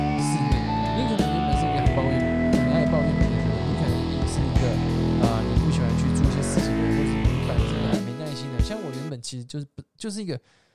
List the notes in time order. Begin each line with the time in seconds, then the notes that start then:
Already playing: D2 D3 A3 D4 F#4 A4 F#5
0.18 D3 G#5, snare, ride
0.52 A1, kick, ride
0.67 A5
0.83 D3 A3 D4, ride
1.17 D2 D3 A3 D4 F#5, snare, ride, tambourine
1.52 A1, kick, ride
1.84 E1 E2 B2 E3 E4 G#4 B4 E5, kick, ride
2.20 E1, ride
2.53 D2, snare, ride, tambourine
2.86 E1, ride
3.21 G#1, kick, snare
3.38 snare
3.53 E1 E2 B2 E3
3.71 high tom
3.87 E1 E2 B2 E3, mid tom, tambourine
4.22 E1, floor tom
4.39 floor tom
4.55 E1 E2 B2 E3 E4 G#4 B4, kick, crash
4.73 tambourine
4.89 open hi-hat, tambourine
5.07 tambourine
5.22 B1 B2 F#3 B3, snare, open hi-hat, tambourine
5.41 tambourine
5.56 E1 E2 B2 E3, kick, open hi-hat, tambourine
5.75 tambourine
5.89 open hi-hat
6.08 tambourine
6.24 F#1 F#2 C#3 F#3, kick, open hi-hat, tambourine
6.42 tambourine
6.56 A1 A2 E3 A3 A4, snare, open hi-hat, tambourine
6.76 tambourine
6.91 open hi-hat, tambourine
7.24 E1 E2 B2 E3 B3 E4 G#4, kick, open hi-hat
7.43 tambourine
7.58 A1 A2 E3 A3, kick, open hi-hat, tambourine
7.77 tambourine
7.92 snare, open hi-hat, tambourine
8.10 tambourine
8.26 open hi-hat, tambourine
8.43 tambourine
8.59 kick, open hi-hat
8.77 tambourine
8.93 open hi-hat, tambourine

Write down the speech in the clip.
事业。你可能原本是一个很抱怨、很爱抱怨别人的人，你可能一是一个啊，你不喜欢去做一些事情的人，或者是你本来是一个很没耐心的。像我原本其实就是不就是一个